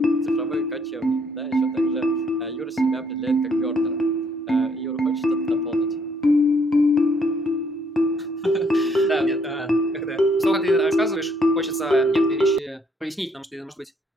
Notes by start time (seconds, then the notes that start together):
0.04 E4
0.28 E4
0.53 E4
1.02 C4
1.53 C4
1.77 E4
2.03 E4
2.28 E4
2.78 C4
3.27 C4
3.51 E4
3.76 E4
4.00 E4
4.49 C4
4.99 C4
5.24 E4
5.48 E4
5.73 E4
6.23 D4
6.72 D4
6.97 E4
7.22 E4
7.46 E4
7.96 E4
8.45 G4
8.70 E4
8.95 G4
9.20 E4
9.69 E4
10.19 G4
10.44 E4
10.68 G4
10.92 E4
11.42 E4
11.91 G4
12.16 E4
12.40 G4